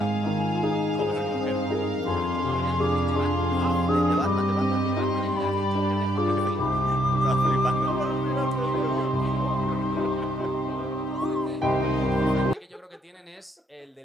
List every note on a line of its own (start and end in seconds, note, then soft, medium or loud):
0.00 0.96 G#2 soft
0.00 1.00 G#2 soft
0.00 0.26 D#3 soft
0.00 0.27 C4 soft
0.00 1.34 C4 soft
0.00 0.63 D#4 soft
0.00 0.63 G#4 soft
0.00 1.00 G#4 soft
0.00 4.19 F5 soft
0.00 1.81 G#5 soft
0.26 0.85 D#3 soft
0.26 0.64 F4 soft
0.63 2.08 D#4 soft
0.63 0.96 D#4 soft
0.63 0.96 G#4 soft
0.99 2.09 G2 soft
0.99 1.32 D#4 soft
0.99 1.32 G#4 soft
0.99 1.36 C5 soft
1.34 1.93 C4 soft
1.34 1.72 C5 soft
1.70 2.04 D#4 soft
1.70 2.04 G#4 soft
1.70 2.08 A#4 soft
2.06 4.19 F2 soft
2.06 4.21 F2 soft
2.06 4.20 D4 soft
2.06 4.23 G#4 soft
2.06 2.82 C6 medium
2.43 3.01 C3 soft
2.80 3.12 D4 soft
2.80 3.12 G#4 soft
2.80 3.17 D6 medium
3.16 3.48 D4 soft
3.16 3.48 G#4 soft
3.16 3.90 C6 medium
3.52 4.09 C4 soft
3.89 4.21 D4 soft
3.89 4.21 G#4 soft
3.89 4.27 D#6 medium
4.23 5.32 G2 soft
4.23 5.35 G2 soft
4.23 5.36 C4 soft
4.23 5.36 G4 soft
4.23 5.35 D#5 soft
4.23 4.98 D6 medium
4.61 5.21 C4 soft
4.97 5.31 D#4 soft
4.97 5.32 G4 soft
4.97 5.38 C6 medium
5.34 6.55 G2 soft
5.34 6.57 G2 soft
5.34 6.59 D4 soft
5.34 6.57 G4 soft
5.34 6.56 D5 soft
5.34 6.19 B5 medium
5.75 6.42 D4 soft
6.17 6.55 F4 soft
6.17 6.56 G#4 soft
6.17 6.58 D6 medium
6.59 9.10 C2 soft
6.59 11.41 C3 soft
6.59 11.37 D#4 soft
6.59 11.37 G4 soft
6.59 11.41 C5 soft
6.59 7.90 D6 medium
7.02 7.70 G2 soft
7.44 7.83 D#4 soft
7.44 7.83 G4 soft
7.88 8.27 D#4 soft
7.88 8.28 G4 soft
7.88 11.22 C6 soft
8.31 8.97 C4 soft
8.74 9.10 D#4 soft
8.74 9.10 G4 soft
9.13 11.58 C2 soft
9.56 10.22 G2 soft
9.97 10.34 D#4 soft
9.97 10.34 G4 soft
10.40 10.76 D#4 soft
10.40 10.76 G4 soft
10.80 11.46 C4 soft
11.22 11.59 D#4 soft
11.22 11.58 G4 soft
11.61 12.53 C2 soft
11.61 12.53 C3 soft
11.61 12.53 D#3 soft
11.61 11.81 D#3 soft
11.61 12.53 G3 soft
11.61 12.53 C4 soft
11.61 11.81 C4 soft
11.61 12.53 D#4 soft
11.61 11.81 G4 soft
11.61 12.53 G4 soft
11.61 12.44 G4 soft
11.61 11.81 C5 soft
11.61 12.53 C5 soft
11.61 12.53 D#5 soft
11.61 12.53 G5 medium
11.61 12.53 C6 soft
11.80 12.04 G3 soft
11.80 12.03 D#4 soft
11.80 12.03 D#5 soft
12.01 12.53 G2 soft
12.01 12.25 D#3 soft
12.01 12.25 C4 soft
12.01 12.24 G4 soft
12.01 12.25 C5 soft
12.24 12.47 G3 soft
12.24 12.47 D#4 soft
12.24 12.47 D#5 soft
12.44 12.53 D#4 soft
12.44 12.53 G4 soft
12.44 12.53 C5 soft
12.48 12.53 D#3 soft
12.48 12.53 C4 soft